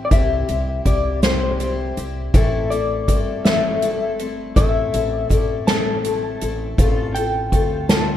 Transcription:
Already playing: C4 E4 G4 G5
0.05 D5
0.11 C2 C3 G3 C4 E4 G4 E5, kick, closed hi-hat
0.48 C2 C4 E4 G4, closed hi-hat
0.85 C2 G3 C4 E4 G4 D5, kick, closed hi-hat
1.22 C3 G3 C4 E4 G4 C5, snare, closed hi-hat
1.60 G3 C4 E4 G4, closed hi-hat
1.97 C2 C4 E4 G4, closed hi-hat
2.34 A1 A2 E3 A3 C4 E4 A4, kick, closed hi-hat
2.70 A3 C4 E4 A4 D5, closed hi-hat
3.08 G1 A3 C4 E4 A4, kick, closed hi-hat
3.45 A2 E3 A3 C4 E4 A4 E5, snare, closed hi-hat
3.82 A3 C4 E4 A4, closed hi-hat
4.19 A3 C4 E4 A4, closed hi-hat
4.56 A1 A2 E3 A3 C4 E4 A4 E5, kick, closed hi-hat
4.93 A1 A3 C4 E4 A4, closed hi-hat
5.30 A1 A3 C4 E4 A4, kick, closed hi-hat
5.36 D5
5.67 A2 E3 A3 C4 E4 A4 A5, snare, closed hi-hat
6.04 A3 C4 E4 A4, closed hi-hat
6.41 A1 A3 C4 E4 A4, closed hi-hat
6.78 A1 A3 C4 F4 A4, kick, closed hi-hat
7.15 C4 F4 A4 G5, closed hi-hat
7.52 D2 A3 C4 F4 A4, kick, closed hi-hat
7.89 A3 C4 F4 A4 A5, snare, closed hi-hat

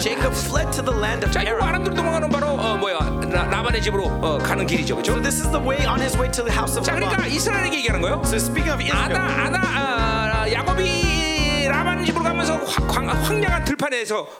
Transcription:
Already playing: C#4 F4
0.03 C4 C#4 G#4
0.21 C#2 F4, kick, closed hi-hat
0.56 G#1 C4 C#4 G#4, kick, closed hi-hat
0.91 A#1 C#4, kick, closed hi-hat
1.26 D#2 G4, kick, closed hi-hat
1.60 D#2 C#4 F4 G4, kick, closed hi-hat
1.95 D#4, closed hi-hat
2.31 snare, closed hi-hat
2.47 C#4 F4 G4
2.65 G4, closed hi-hat
3.00 D#2 C#4 F4 G4, kick, closed hi-hat
3.35 C#2 D#4, kick, closed hi-hat
3.70 C2 D#4, kick, closed hi-hat
4.05 C2 A#3 D#4 G4, kick, closed hi-hat
4.39 C4, closed hi-hat
4.74 snare, closed hi-hat
4.92 A#3 D#4 G4
5.09 D#2 D#4, kick, closed hi-hat
5.44 A#1 A#3 D#4 G4 F5, kick
5.79 C2 C4 A#5, kick
5.97 snare
6.14 A#1 F4, kick, closed hi-hat
6.49 A#1 C4 C#4 G#4, kick, closed hi-hat
6.83 C#4, closed hi-hat
7.18 snare, closed hi-hat
7.36 C4 C#4 G#4
7.53 F4, closed hi-hat
7.88 A#1 C4 C#4 G#4, kick, closed hi-hat
8.23 A#2 C#4, kick, snare, closed hi-hat
8.58 A#1 F4, kick, closed hi-hat
8.93 A#1 C4 C#4 G#4, kick, closed hi-hat
9.28 C#4, snare, closed hi-hat
9.63 snare, closed hi-hat
9.80 C4 C#4 G#4
9.98 C#2 F4, kick, closed hi-hat
10.32 G#1 C#4 G#4 C5 F5, kick, closed hi-hat
10.67 A#1 C#4 C#5, kick, closed hi-hat
11.03 D#2 G4, kick, closed hi-hat
11.37 D#2 C#4 F4 G4, kick, closed hi-hat
11.73 D#4, closed hi-hat
12.08 snare, closed hi-hat
12.25 C#4 F4 A#4
12.43 G4, closed hi-hat
12.77 D#2 C#4 F4 A#4, kick, closed hi-hat
13.13 D#3 D#4, kick, closed hi-hat
13.48 C2 D#4, kick, closed hi-hat

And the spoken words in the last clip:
Jacob fled to the land of 자, Aram. 아람들로 도망가는 바로 어, 뭐야 라, 라반의 집으로 어, 가는 길이죠, 그죠? So this is the way on his way to the house of 자, 그러니까 Laban. 이스라엘에게 얘기하는 거예요. So speaking of 아다 Israel, 아다 어, 야곱이 라반 집으로 가면서 화, 광, 황량한 들판에서